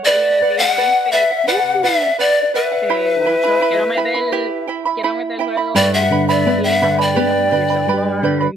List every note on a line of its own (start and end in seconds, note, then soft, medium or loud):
0.05 0.41 B4 medium
0.05 0.59 D5 medium
0.05 0.60 D5 loud
0.05 0.41 D5 medium
0.05 0.42 F#5 medium
0.42 0.59 B4 medium
0.42 0.59 D5 medium
0.42 0.59 F#5 medium
0.58 0.77 D5 soft
0.58 1.14 F#5 medium
0.58 1.13 F#5 loud
0.58 0.77 F#5 medium
0.78 1.12 B4 medium
0.78 1.12 D5 medium
0.78 1.13 F#5 medium
1.12 1.30 B4 medium
1.12 1.30 D5 medium
1.12 1.49 E5 loud
1.12 1.49 E5 medium
1.12 1.29 F#5 medium
1.31 1.47 D5 soft
1.31 1.48 F#5 medium
1.47 1.82 B4 medium
1.47 1.83 D5 medium
1.47 1.85 F#5 medium
1.47 1.83 F#5 medium
1.47 1.84 F#5 medium
1.47 1.52 G5 medium
1.83 2.01 B4 medium
1.83 2.01 D5 medium
1.83 2.18 E5 medium
1.83 2.19 E5 medium
1.83 1.99 F#5 medium
2.00 2.18 D5 soft
2.00 2.18 F#5 medium
2.19 2.53 B4 medium
2.19 2.52 D5 medium
2.19 2.54 D5 medium
2.19 2.52 D5 loud
2.19 2.54 F#5 medium
2.54 2.72 B4 medium
2.54 4.64 B4 medium
2.54 2.72 D5 medium
2.54 4.64 E5 medium
2.54 2.71 F#5 medium
2.72 2.89 D5 soft
2.72 2.89 F#5 medium
2.89 3.25 E4 medium
2.89 3.25 G4 medium
2.89 3.25 E5 medium
2.89 3.24 G5 medium
2.89 3.26 B5 medium
3.25 3.44 E4 medium
3.25 3.43 E5 medium
3.25 3.43 G5 medium
3.25 3.42 B5 medium
3.44 3.60 E4 medium
3.44 3.61 E5 medium
3.44 3.61 B5 medium
3.61 3.96 E4 medium
3.61 3.96 E5 medium
3.61 3.96 G5 medium
3.61 3.97 B5 medium
3.97 4.14 E4 medium
3.97 4.14 E5 medium
3.97 4.14 G5 medium
3.97 4.13 B5 medium
4.14 4.31 E4 soft
4.14 4.31 E5 medium
4.14 4.32 B5 medium
4.32 4.67 E4 medium
4.32 4.68 G4 medium
4.32 4.68 E5 loud
4.32 4.66 G5 medium
4.32 4.68 B5 loud
4.68 4.86 E4 medium
4.68 4.85 E5 medium
4.68 4.85 G5 medium
4.68 4.84 B5 medium
4.85 5.03 E4 soft
4.85 5.03 E5 medium
4.85 5.03 B5 medium
5.03 5.38 E4 medium
5.03 5.39 E5 medium
5.03 5.38 G5 medium
5.03 5.39 B5 medium
5.39 5.57 E4 medium
5.39 5.57 E5 medium
5.39 5.56 G5 medium
5.39 5.56 B5 medium
5.57 5.75 E4 soft
5.57 5.75 E5 medium
5.57 5.74 B5 medium
5.75 8.52 G2 medium
5.75 6.10 G4 medium
5.75 6.10 B4 medium
5.75 6.10 D5 medium
5.75 5.92 D5 loud
5.75 6.10 G5 medium
5.75 5.91 G5 medium
5.75 6.10 B5 medium
5.93 6.26 E5 medium
5.93 6.26 F#5 medium
6.10 6.44 D3 medium
6.10 6.28 B4 medium
6.10 6.28 D5 medium
6.10 6.28 G5 medium
6.10 6.28 B5 medium
6.28 6.46 B4 soft
6.28 6.46 D5 medium
6.28 6.61 D5 medium
6.28 6.61 E5 medium
6.28 6.46 B5 medium
6.46 6.80 B3 medium
6.46 6.80 B4 medium
6.46 6.81 D5 medium
6.46 6.80 G5 medium
6.46 6.81 B5 medium
6.64 7.03 E5 loud
6.64 6.69 G5 medium
6.68 7.00 F#5 medium
6.81 7.16 D3 soft
6.81 6.99 B4 medium
6.81 6.98 D5 medium
6.81 6.98 G5 medium
6.81 6.97 B5 medium
6.99 7.15 B4 soft
6.99 7.15 D5 soft
6.99 8.24 D5 medium
6.99 7.04 A5 medium
6.99 7.15 B5 medium
7.03 8.23 G5 medium
7.16 7.51 B3 medium
7.16 7.52 G4 medium
7.16 7.51 B4 medium
7.16 7.52 D5 medium
7.16 7.50 G5 medium
7.16 7.52 B5 medium
7.51 7.86 D3 medium
7.51 7.69 B4 medium
7.51 7.69 D5 medium
7.51 7.69 G5 medium
7.51 7.69 B5 medium
7.70 7.88 B4 soft
7.70 7.88 D5 soft
7.70 7.87 B5 soft
7.87 8.22 G3 medium
7.87 8.22 B4 medium
7.87 8.23 D5 medium
7.87 8.22 G5 medium
7.87 8.24 B5 medium
8.23 8.52 D3 medium
8.23 8.41 B4 medium
8.23 8.40 D5 medium
8.23 8.41 G5 medium
8.23 8.39 B5 medium
8.41 8.52 B4 soft
8.41 8.52 D5 medium
8.41 8.52 B5 medium